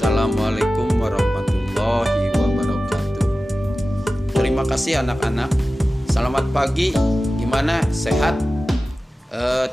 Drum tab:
HH |xxxxxxxx|xxxxxxxx|xxxxxxxx|xxxxxx--|
SD |--r---r-|--r---r-|--r---r-|--r---o-|
BD |o--ooo--|o--o---o|---ooo--|o--oo-o-|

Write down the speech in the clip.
Assalamualaikum warahmatullahi wabarakatuh. Terima kasih anak-anak. Selamat pagi. Gimana? Sehat? Eh,